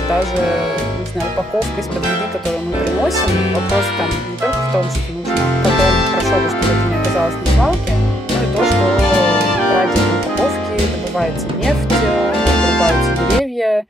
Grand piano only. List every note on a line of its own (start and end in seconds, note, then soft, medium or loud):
0.36 0.61 E3 medium
0.36 0.61 G#3 medium
0.36 0.62 A#3 medium
0.36 0.62 D#4 medium
0.36 0.62 F#4 medium
1.89 2.02 F3 medium
1.89 2.02 A3 medium
1.89 2.02 C4 medium
1.89 2.02 E4 medium
1.89 2.03 G4 medium
2.72 3.26 F#3 medium
2.72 3.26 A3 medium
2.72 3.26 C4 medium
2.72 3.26 D4 medium
2.72 3.26 A4 medium
3.97 4.10 G3 medium
3.97 4.10 A#3 medium
3.97 4.11 D4 medium
3.97 4.11 F4 medium
3.97 4.11 A#4 medium